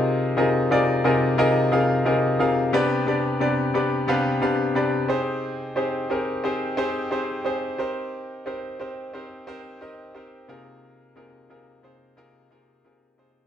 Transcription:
X:1
M:4/4
L:1/8
Q:1/4=89
K:Bbmix
V:1 name="Grand piano"
[C,EFABe] [C,EFABe] [C,EFABd] [C,EFABe] [C,EFABe] [C,EFABf] [C,EFABe] [C,EFABf] | [C,=B,DG=Bd] [C,B,DGBd] [C,B,DGBd] [C,B,DGBd] [C,B,DGBf] [C,B,DGBf] [C,B,DGBd] [CEGAc]- | [CEGAc] [CEGAc] [CEGAB] [CEGAc] [CEGAc] [CEGAc] [CEGAc] [CEGBc]- | [CEGBc] [CEGBc] [CEGBc] [CEGBc] [CEGBc] [CEGBe] [CEGBc] [C,B,EFAB]- |
[C,B,EFAB] [C,B,EFAB] [C,B,EFAB] [C,B,EFAc] [C,B,EFAB] [C,B,EFAB] [C,B,EFAB] [C,B,EFAc] |]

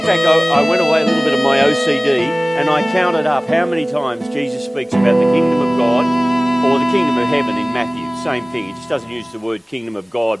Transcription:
X:1
M:4/4
L:1/8
Q:1/4=44
K:Em
V:1 name="Violin"
^d e d2 A2 z2 | E8 |]
V:2 name="Nylon-string guitar"
E, [A,B,] [A,B,] [A,B,] E, [A,B,] [A,B,] [A,B,] | [E,,B,,G,B,EG]8 |]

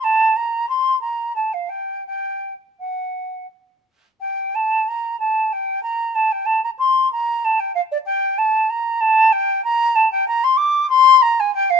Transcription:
X:1
M:3/4
L:1/16
Q:1/4=94
K:Gm
V:1 name="Flute"
a2 b2 c'2 b2 a f g2 | g3 z ^f4 z4 | g2 a2 b2 a2 g2 b2 | a g a b c'2 b2 a g f d |
g2 a2 b2 a2 g2 b2 | a g b c' d'2 c'2 b _a g f |]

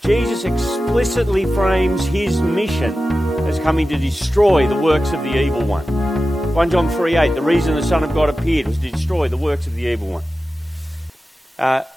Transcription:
X:1
M:4/4
L:1/16
Q:1/4=108
K:Bbphr
V:1 name="Analog polysynth"
[B,DFB]2 z [B,DFA]4- [B,DFA] z2 [B,DFB]4 z2 | [B,EGB]2 z [B,EGB] z [B,EGB]6 z4 z | [A,DFA]2 z [A,DFA]4- [A,DFA] z2 [A,DFA]4 z2 | [B,=DFB]2 z [B,DFB] z [B,DFA]6 z4 z |
z16 |]
V:2 name="FM bass" clef=bass
B,,,2 z B,,,2 z B,,,2 B,,,2 A,,,2 B,,,2 D,,2 | E,,2 z E,,2 z E,,2 E,,2 D,,2 E,,2 C,,2 | D,,2 z D,,2 z D,,2 D,,2 C,,2 D,,2 A,,,2 | B,,,2 z B,,,2 z B,,,2 B,,,2 A,,,2 B,,,2 =D,,2 |
E,,16 |]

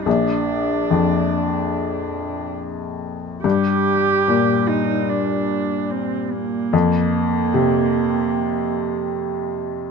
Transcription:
X:1
M:4/4
L:1/8
Q:1/4=73
K:Gm
V:1 name="Cello"
D6 z2 | G3 E D2 C B,- | B,6- B, z |]
V:2 name="Felt piano" clef=bass
B,,,2 F,,6 | G,,2 B,,6 | F,,2 C,6 |]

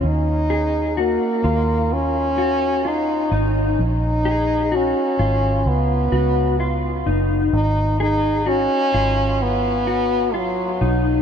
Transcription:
X:1
M:4/4
L:1/16
Q:1/4=64
K:G#dor
V:1 name="Clean electric guitar"
z2 G2 F2 E4 F2 E2 D2 | z2 G2 F2 E4 F2 E2 D2 | z2 G2 F2 E4 F2 E2 D2 |]
V:2 name="French horn"
D4 A,4 C4 D3 z | D4 C4 B,6 z2 | D2 D2 C4 B,4 F,3 z |]
V:3 name="Fingered electric bass" clef=bass
D,,4- D,, z D,,8 G,,,2 | A,,,4- A,,, z G,,,2 C,,2 C,,4 F,,,2 | G,,,4- G,,, z G,,,8 B,,,2 |]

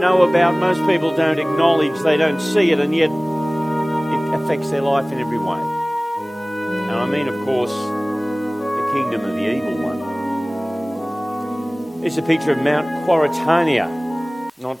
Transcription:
X:1
M:3/4
L:1/8
Q:1/4=63
K:G#m
V:1 name="Flugelhorn"
A2 d c B z | A3 G A2 | B3 c B c | d2 A E F z |
G3 A G A |]
V:2 name="French horn section"
=G D G2 ^G F | =G4- G z | D2 E D3 | D2 C2 D2 |
E2 E2 C2 |]
V:3 name="Trombone section"
D2 D2 D2 | D4- D z | G, F, G,4 | A, B, C2 B,2 |
G, A, B,4 |]
V:4 name="Trombone"
=G,2 G,2 ^G,2 | =G,4- G, z | z2 B,4 | A,2 A,2 B, A, |
B, C2 z B,2 |]
V:5 name="Tuba" clef=bass
D,,2 C,,2 B,,,2 | D,,4- D,, z | G,,6 | =G,,4 ^G,,2 |
E,,4- E,, z |]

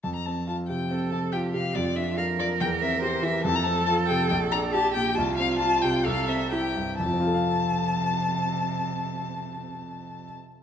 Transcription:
X:1
M:4/4
L:1/16
Q:1/4=137
K:F
V:1 name="Violin"
a b a2 a2 g4 a2 g2 f2 | d2 e2 f2 d2 g2 e2 c2 e2 | a b a2 a2 g2 g2 b2 a2 g2 | a2 f2 a2 g2 f2 e2 g4 |
a16- | a16 |]
V:2 name="Cello"
z8 A4 G4 | F4 B12 | A12 G4 | F8 A4 G2 z2 |
C,16- | C,16 |]
V:3 name="Grand piano"
F,,2 C2 F2 C,2 C2 C,2 F2 C,2 | F,,2 D2 F2 F,2 E,,2 C2 G2 E,2 | F,,2 C2 F2 C,2 B,,,2 D2 G2 B,,2 | C,,2 C2 F2 C,2 C,,2 C2 E2 G,,2 |
[F,,F,CFAf]16- | [F,,F,CFAf]16 |]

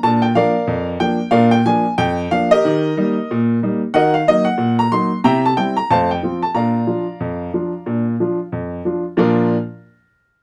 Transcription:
X:1
M:2/4
L:1/16
Q:"Swing 16ths" 1/4=92
K:Bb
V:1 name="Upright piano"
a g [Bdf]4 g2 | [Bdf] g _a2 g2 f [GBe]- | [GBe]6 z2 | [Be_g] f e g2 b c'2 |
[=egb] a g b [cfa] g2 a | [dfb]8- | [dfb]4 z4 | [B,,F,DFBd]2 z6 |]
V:2 name="Upright piano"
[B,,D]2 [F,B,D]2 F,,2 [F,B,D]2 | [B,,D]2 [F,B,D]2 F,,2 [F,B,D]2 | [E,G]2 [G,B,E]2 B,,2 [G,B,E]2 | [E,_G]2 [_G,B,E]2 B,,2 [G,B,E]2 |
[C,=E]2 [G,CE]2 [F,,A,]2 [F,CF]2 | [B,,D]2 [F,DF]2 F,,2 [F,DF]2 | [B,,D]2 [F,DF]2 F,,2 [F,DF]2 | z8 |]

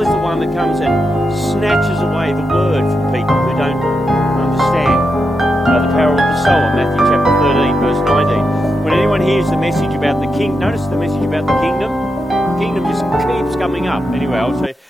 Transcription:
X:1
M:6/8
L:1/16
Q:3/8=75
K:Ab
V:1 name="Grand piano"
[Aa]4 [Gg]2 [Ff]6 | [ff']6 [ee']6 | [cc']4 [Bb]2 [Aa]4 [cc']2 | [K:Cm] [dd']4 [gg']2 [ff']4 [aa']2 |
[gg']4 [dd']2 [=B=b]4 z2 | [dd']6 [cc']6 | [Gg]8- [Gg]2 z2 | [cgc']6 [Geg]4 [Aa]2 |
[=A^f=a]8- [Afa]2 z2 |]
V:2 name="Grand piano" clef=bass
[A,,,A,,]2 [A,CF]2 [A,CF]2 [A,,,A,,]2 [A,CF]2 [A,CF]2 | [A,,,A,,]2 [A,CA]2 [A,CA]2 [A,,,A,,]2 [A,CA]2 [A,CA]2 | [C,,,C,,]2 [A,CA]2 [A,CA]2 [C,,,C,,]2 [A,CA]2 [A,CA]2 | [K:Cm] [F,,,F,,]2 [A,CA]2 [A,CA]2 [F,,,F,,]2 [A,CA]2 [A,CA]2 |
[G,,,G,,]2 [G,=B,F]2 [G,B,F]2 [G,,,G,,]2 [G,B,F]2 [G,B,F]2 | [A,,,A,,]2 [G,CE]2 [G,CE]2 [A,,,A,,]2 [G,CE]2 [G,CE]2 | [G,,,G,,]2 [G,CD]2 [G,CD]2 [G,,,G,,]2 [G,=B,D]2 [G,B,D]2 | C,, C G, C G, E G, F, G, C G, E |
C,, ^F D F D ^F, C, =B,, F, F D F, |]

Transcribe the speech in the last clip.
is the one that comes and snatches away the word from people who don't understand. Uh, the parable of the sower, Matthew chapter 13, verse 19. When anyone hears the message about the king, notice the message about the kingdom. The kingdom just keeps coming up. Anyway, I'll say